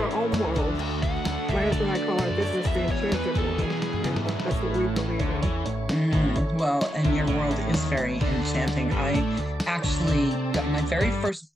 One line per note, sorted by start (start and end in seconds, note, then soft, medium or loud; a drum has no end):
0.00 0.31 A2 loud
0.00 0.54 A2 medium
0.00 0.32 E3 medium
0.00 0.56 E3 medium
0.00 0.32 A3 loud
0.00 0.54 A3 medium
0.00 0.55 A3 medium
0.00 0.21 A3 medium
0.00 0.20 C#4 medium
0.00 0.33 C#4 loud
0.00 0.54 C#4 medium
0.00 0.20 E4 medium
0.00 0.33 E4 loud
0.00 0.54 E4 medium
0.00 0.19 A4 medium
0.00 0.54 C#5 medium
0.09 0.28 C#4 loud
0.09 0.28 E4 medium
0.09 0.28 A4 medium
0.09 0.29 C#5 loud
0.09 closed hi-hat medium
0.20 0.32 A3 medium
0.20 0.32 C#4 medium
0.20 0.31 E4 medium
0.20 0.32 A4 medium
0.31 0.43 F#2 medium
0.31 0.55 A2 medium
0.31 0.56 A2 loud
0.31 0.56 E3 loud
0.31 0.55 E3 loud
0.31 0.52 A3 loud
0.31 0.55 A3 medium
0.31 0.51 C#4 loud
0.31 0.54 C#4 loud
0.31 0.55 C#4 medium
0.31 0.51 E4 loud
0.31 0.56 E4 loud
0.31 0.51 A4 loud
0.31 0.56 A4 loud
0.31 0.51 C#5 loud
0.31 snare loud
0.31 closed hi-hat loud
0.31 tambourine loud
0.46 0.55 C#2 medium
0.54 1.16 D2 medium
0.54 0.78 D3 medium
0.54 0.78 A3 medium
0.54 2.63 A3 medium
0.54 0.79 A3 medium
0.54 0.92 D4 loud
0.54 0.78 D4 medium
0.54 2.62 D4 medium
0.54 0.78 D4 loud
0.54 0.93 F#4 medium
0.54 2.62 F#4 medium
0.54 0.79 F#4 medium
0.54 0.79 F#4 loud
0.54 0.93 A4 medium
0.54 0.79 A4 medium
0.54 0.93 D5 loud
0.54 2.62 D5 medium
0.54 kick loud
0.54 closed hi-hat medium
0.78 0.91 D3 medium
0.78 1.25 D3 medium
0.78 0.91 A3 medium
0.78 1.25 A3 loud
0.78 0.91 D4 medium
0.78 1.26 D4 loud
0.78 0.91 F#4 medium
0.78 1.26 F#4 loud
0.78 0.90 A4 medium
0.78 crash loud
0.91 1.04 F#4 soft
0.91 1.03 A4 medium
1.02 1.15 A3 medium
1.02 1.21 D4 medium
1.02 1.15 D4 medium
1.02 1.21 F#4 medium
1.02 1.15 F#4 medium
1.02 1.22 A4 medium
1.02 1.14 A4 medium
1.02 1.22 B4 medium
1.02 1.51 F#5 loud
1.02 kick medium
1.02 closed hi-hat medium
1.15 1.26 D4 soft
1.15 1.26 F#4 medium
1.15 1.26 A4 medium
1.25 1.36 D2 loud
1.25 1.48 D3 medium
1.25 1.49 D3 medium
1.25 1.48 A3 medium
1.25 1.45 D4 medium
1.25 1.49 D4 medium
1.25 1.45 F#4 medium
1.25 1.49 F#4 medium
1.25 1.50 F#4 medium
1.25 1.45 A4 medium
1.25 1.50 A4 loud
1.25 1.45 D5 medium
1.25 snare loud
1.25 closed hi-hat loud
1.25 tambourine loud
1.48 1.72 D2 medium
1.48 1.71 D3 medium
1.48 1.61 A3 medium
1.48 1.72 A3 medium
1.48 1.67 D4 medium
1.48 1.61 D4 medium
1.48 1.72 D4 loud
1.48 1.68 F#4 medium
1.48 1.72 F#4 medium
1.48 1.60 F#4 medium
1.48 1.68 A4 medium
1.48 1.59 A4 medium
1.48 1.68 D5 medium
1.48 1.71 E5 loud
1.48 kick medium
1.48 closed hi-hat medium
1.60 1.72 D4 soft
1.60 1.72 F#4 medium
1.60 1.72 A4 medium
1.71 2.17 D3 loud
1.71 1.92 D3 medium
1.71 1.84 A3 medium
1.71 2.17 A3 loud
1.71 1.90 D4 medium
1.71 1.84 D4 medium
1.71 2.17 D4 loud
1.71 1.90 F#4 medium
1.71 1.83 F#4 medium
1.71 2.18 F#4 loud
1.71 1.91 A4 medium
1.71 1.81 A4 medium
1.71 2.67 D5 loud
1.71 kick medium
1.71 closed hi-hat loud
1.82 2.08 D4 soft
1.82 2.06 F#4 medium
1.82 2.05 A4 medium
1.93 2.13 D4 medium
1.93 2.13 F#4 medium
1.93 2.13 A4 medium
1.93 2.14 B4 medium
1.93 closed hi-hat medium
2.06 2.17 D4 soft
2.06 2.17 F#4 medium
2.06 2.18 A4 medium
2.16 2.29 B2 medium
2.16 2.41 D3 medium
2.16 2.40 D3 medium
2.16 2.41 A3 medium
2.16 2.40 A3 medium
2.16 2.36 D4 loud
2.16 2.40 D4 loud
2.16 2.41 D4 medium
2.16 2.36 F#4 medium
2.16 2.42 F#4 medium
2.16 2.41 F#4 medium
2.16 2.37 A4 medium
2.16 2.42 A4 loud
2.16 2.37 E5 loud
2.16 snare loud
2.16 closed hi-hat loud
2.16 tambourine loud
2.30 2.50 F#2 medium
2.39 2.63 D3 medium
2.39 2.63 A3 medium
2.39 2.65 A3 medium
2.39 2.59 D4 loud
2.39 2.63 D4 medium
2.39 2.65 D4 medium
2.39 2.59 F#4 loud
2.39 2.64 F#4 medium
2.39 2.60 A4 loud
2.39 2.60 C#5 loud
2.39 closed hi-hat medium
2.43 2.66 F#4 medium
2.62 3.09 E2 loud
2.62 2.85 E2 loud
2.62 3.09 B2 loud
2.62 3.10 E3 medium
2.62 2.77 E3 medium
2.62 3.10 G#3 loud
2.62 4.49 G#3 medium
2.62 2.82 B3 medium
2.62 3.10 B3 loud
2.62 2.77 B3 medium
2.62 4.49 B3 medium
2.62 2.82 E4 medium
2.62 2.77 E4 medium
2.62 4.49 E4 medium
2.62 2.82 G#4 medium
2.62 3.11 G#4 loud
2.62 2.77 G#4 medium
2.62 2.83 B4 loud
2.62 2.75 B4 medium
2.62 4.49 B4 medium
2.62 kick loud
2.62 closed hi-hat loud
2.67 2.90 E5 loud
2.76 2.90 E4 soft
2.76 2.89 G#4 medium
2.76 2.88 B4 medium
2.88 3.07 B3 medium
2.88 3.01 B3 medium
2.88 3.07 E4 medium
2.88 3.01 E4 medium
2.88 3.07 G#4 medium
2.88 3.01 G#4 medium
2.88 3.14 C#5 medium
2.88 3.07 D5 medium
2.88 kick medium
2.88 closed hi-hat medium
2.93 3.01 B4 medium
3.02 3.12 E4 soft
3.02 3.12 G#4 soft
3.02 3.12 B4 medium
3.09 3.33 E2 medium
3.09 3.22 E2 loud
3.09 3.33 B2 medium
3.09 3.34 E3 medium
3.09 3.35 E3 medium
3.09 3.33 G#3 medium
3.09 3.29 B3 medium
3.09 3.35 B3 medium
3.09 3.33 B3 medium
3.09 3.29 E4 medium
3.09 3.34 E4 medium
3.09 3.30 G#4 medium
3.09 3.34 G#4 medium
3.09 3.30 C#5 medium
3.09 snare loud
3.09 closed hi-hat loud
3.09 tambourine loud
3.14 3.37 B4 medium
3.14 3.35 B4 medium
3.33 3.56 E2 medium
3.33 3.60 E2 medium
3.33 3.56 B2 medium
3.33 3.57 E3 medium
3.33 3.58 G#3 medium
3.33 3.52 B3 medium
3.33 3.46 B3 medium
3.33 3.58 B3 medium
3.33 3.52 E4 medium
3.33 3.46 E4 medium
3.33 3.53 G#4 medium
3.33 3.47 G#4 medium
3.33 3.59 G#4 loud
3.33 3.53 B4 medium
3.33 3.46 B4 medium
3.33 kick medium
3.33 closed hi-hat medium
3.39 3.60 A4 medium
3.47 3.58 E4 soft
3.47 3.58 B4 soft
3.55 4.03 E2 loud
3.55 4.05 B2 loud
3.55 3.78 E3 loud
3.55 4.04 E3 loud
3.55 3.75 B3 medium
3.55 3.69 B3 medium
3.55 3.75 E4 medium
3.55 3.70 E4 medium
3.55 3.75 G#4 medium
3.55 3.75 B4 medium
3.55 kick medium
3.55 closed hi-hat loud
3.59 4.05 G#3 loud
3.59 4.06 B3 loud
3.59 4.06 G#4 loud
3.59 4.03 G#4 medium
3.59 3.69 B4 medium
3.70 3.94 E4 medium
3.70 3.92 G#4 medium
3.70 3.91 B4 medium
3.70 snare medium
3.77 3.98 B3 medium
3.77 3.98 E4 medium
3.77 3.98 G#4 medium
3.77 3.98 B4 medium
3.82 snare medium
3.82 closed hi-hat medium
3.92 4.03 E4 soft
3.92 4.04 G#4 medium
3.92 4.04 B4 medium
3.92 mid tom medium
4.01 4.27 E2 medium
4.01 4.14 C#3 medium
4.01 4.27 E3 medium
4.01 4.21 B3 loud
4.01 4.25 B3 medium
4.01 4.21 E4 medium
4.01 4.26 E4 medium
4.01 4.21 G#4 medium
4.01 4.21 B4 loud
4.01 4.28 B4 medium
4.01 snare medium
4.01 closed hi-hat loud
4.06 4.27 B2 medium
4.06 4.27 E3 medium
4.06 4.28 G#3 medium
4.06 4.28 B3 medium
4.06 4.26 G#4 loud
4.06 4.29 G#4 loud
4.15 4.35 G#2 medium
4.15 snare medium
4.24 4.49 E2 medium
4.24 4.44 B3 loud
4.24 4.50 B3 medium
4.24 4.44 E4 loud
4.24 4.50 E4 medium
4.24 4.44 G#4 loud
4.24 4.51 G#4 medium
4.24 4.45 B4 loud
4.28 4.49 B2 medium
4.28 4.50 E3 medium
4.28 4.50 G#3 medium
4.28 4.50 B3 medium
4.28 4.50 G#4 medium
4.28 4.51 B4 medium
4.28 snare loud
4.28 closed hi-hat medium
4.40 snare medium
4.46 4.67 E4 loud
4.46 4.67 A4 loud
4.46 4.68 C#5 loud
4.51 5.16 A1 medium
4.51 5.20 A2 loud
4.51 8.20 A3 medium
4.51 8.19 C#4 medium
4.51 8.19 E4 medium
4.51 8.19 C#5 medium
4.51 kick loud
4.51 closed hi-hat loud
4.70 4.90 E4 medium
4.70 4.90 A4 medium
4.70 4.91 E5 loud
4.74 closed hi-hat medium
4.94 5.14 E4 medium
4.94 5.14 A4 medium
4.94 5.15 C#5 medium
4.94 snare loud
4.94 closed hi-hat loud
4.94 tambourine loud
5.18 5.42 D2 medium
5.18 5.43 D3 loud
5.18 5.38 E4 medium
5.18 5.38 A4 medium
5.18 5.38 C#5 loud
5.18 kick loud
5.18 closed hi-hat medium
5.41 5.65 E2 loud
5.41 5.66 E3 loud
5.41 5.61 E4 loud
5.41 5.61 A4 loud
5.41 5.61 C#5 loud
5.41 kick loud
5.41 closed hi-hat loud
5.65 5.88 A1 medium
5.65 5.85 A2 medium
5.65 5.84 E4 loud
5.65 5.84 A4 medium
5.65 5.84 C#5 loud
5.65 closed hi-hat medium
5.89 6.08 E4 medium
5.89 6.08 A4 medium
5.89 6.08 C#5 medium
5.89 snare loud
5.89 closed hi-hat loud
5.89 tambourine loud
6.12 6.34 A1 medium
6.12 6.35 A2 loud
6.12 6.32 E4 medium
6.12 6.32 A4 medium
6.12 6.32 B4 loud
6.12 kick loud
6.12 closed hi-hat medium
6.36 6.54 E4 loud
6.36 6.55 A4 loud
6.36 6.55 C#5 loud
6.36 kick loud
6.36 closed hi-hat loud
6.59 6.78 E4 medium
6.59 6.78 A4 medium
6.59 6.78 C#5 loud
6.59 closed hi-hat medium
6.81 7.00 E4 medium
6.81 7.01 A4 medium
6.81 7.01 C#5 loud
6.81 snare loud
6.81 closed hi-hat loud
6.81 tambourine loud
7.04 7.27 C2 medium
7.04 7.26 C3 loud
7.04 7.24 E4 loud
7.04 7.24 A4 medium
7.04 7.24 E5 loud
7.04 kick loud
7.04 closed hi-hat medium
7.26 7.72 A1 loud
7.26 7.73 A2 loud
7.26 7.46 E4 loud
7.26 7.47 A4 loud
7.26 7.47 C#5 loud
7.26 kick loud
7.26 closed hi-hat medium
7.50 7.69 E4 loud
7.50 7.69 A4 medium
7.50 7.70 C#5 loud
7.50 closed hi-hat medium
7.73 7.97 D#2 medium
7.73 7.98 D#3 loud
7.73 7.93 E4 medium
7.73 7.93 A4 medium
7.73 7.93 C#5 loud
7.73 snare loud
7.73 closed hi-hat loud
7.73 tambourine loud
7.96 8.20 A1 medium
7.96 8.17 A2 medium
7.96 8.16 E4 medium
7.96 8.16 A4 medium
7.96 8.17 B4 loud
7.96 closed hi-hat medium
8.20 8.87 D2 medium
8.20 8.90 D3 loud
8.20 11.29 D4 medium
8.20 8.40 D4 loud
8.20 11.29 A4 medium
8.20 8.40 A4 loud
8.20 11.29 D5 medium
8.20 8.40 D5 loud
8.20 kick loud
8.20 crash loud
8.44 8.63 D4 medium
8.44 8.63 A4 medium
8.44 8.64 D5 loud
8.44 closed hi-hat medium
8.67 8.86 D4 medium
8.67 8.86 A4 medium
8.67 8.86 D5 loud
8.67 snare loud
8.67 closed hi-hat loud
8.67 tambourine loud
8.89 9.13 G2 loud
8.89 9.14 G3 loud
8.89 9.09 D4 medium
8.89 9.09 A4 medium
8.89 9.09 B4 loud
8.89 kick loud
8.89 closed hi-hat medium
9.12 9.36 A2 loud
9.12 9.38 A3 loud
9.12 9.32 D4 loud
9.12 9.32 A4 loud
9.12 9.32 D5 loud
9.12 kick loud
9.12 closed hi-hat loud
9.35 9.59 D2 medium
9.35 9.55 D4 medium
9.35 9.56 A4 medium
9.35 9.55 D5 loud
9.35 closed hi-hat medium
9.40 9.57 D3 medium
9.59 9.79 D4 medium
9.59 9.79 A4 medium
9.59 9.79 D5 medium
9.59 snare loud
9.59 closed hi-hat loud
9.59 tambourine loud
9.81 10.06 D2 medium
9.81 10.07 D3 loud
9.81 10.01 D4 medium
9.81 10.01 A4 medium
9.81 10.02 C#5 loud
9.81 kick loud
9.81 closed hi-hat medium
10.03 10.24 D4 loud
10.03 10.24 A4 loud
10.03 10.24 D5 loud
10.07 10.50 C3 medium
10.07 10.53 C4 loud
10.07 kick loud
10.07 closed hi-hat loud
10.29 10.48 D4 medium
10.29 10.48 A4 medium
10.29 10.48 D5 medium
10.29 closed hi-hat medium
10.51 10.97 D2 loud
10.51 11.00 D3 loud
10.51 10.71 D4 medium
10.51 10.71 A4 medium
10.51 10.72 D5 loud
10.51 snare loud
10.51 closed hi-hat loud
10.51 tambourine loud
10.74 10.94 D4 medium
10.74 10.95 A4 medium
10.74 10.95 D5 loud
10.78 closed hi-hat medium
11.00 11.29 G2 medium
11.00 11.29 G3 loud
11.00 11.19 D4 loud
11.00 11.19 A4 loud
11.00 11.19 D5 loud
11.00 kick loud
11.00 closed hi-hat medium
11.23 11.29 D4 medium
11.23 11.29 A4 medium
11.23 11.29 D5 loud
11.23 closed hi-hat medium